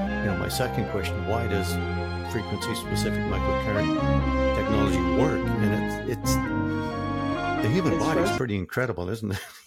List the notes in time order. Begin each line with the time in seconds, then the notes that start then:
0.05 C2 G#3 C4 G#4 C5 F5 G#5
0.17 F4 C5
0.28 F3 C4 G#4 F5
0.40 F4 C5
0.51 G3 G4 A#4 E5 G5
0.55 C4
0.62 E4 C5
0.74 C4 G4 E5
0.86 E3 E4 C5 E5
0.98 F2 F3 C4 G#4 F5
1.10 F4 C5
1.22 C4 G#4 F5
1.34 F4 C5
1.46 C4 G#4 F5
1.58 F4
1.70 C4 G#4
1.80 F4 G5
1.91 C4 G#4 G#5
2.06 F4
2.17 C4 G#4
2.28 F4 A#5
2.40 C4 G#4 C6
2.53 F4
2.61 A#3 C4 G#4 A#4
2.74 F4
2.84 G#1 G#3 G#4
3.30 C2 C4 C5
3.75 D#2 C4 D#4 D#5
3.98 C#2 C#4 C#5
4.21 C2 C4 C5
4.67 C#2 C#4 F4 C#5
4.88 C2 C4 C5
5.44 A#1 A#3 A#4
5.55 G#1 G#3 D#4 G#4
6.03 C#4
6.22 C2 C4 C5
6.45 G1 A#3 C#4 D#4 A#4
6.68 D#4 A#4 C#6
6.90 G1 A#3 C#4 C#5
7.11 D#4 A#4 C#6
7.35 G1 C#4 F4 F5
7.56 D#4 A#4 D#5 C#6
7.79 G1 C#4 D#4 C#5
8.01 D#4 A#4 C#6
8.22 G#1 C4 D#4 F4 G#4 F5 C6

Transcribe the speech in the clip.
you know my second question: Why does frequency specific microcurrent technology work? And it's it's the human body is pretty incredible, isn't it?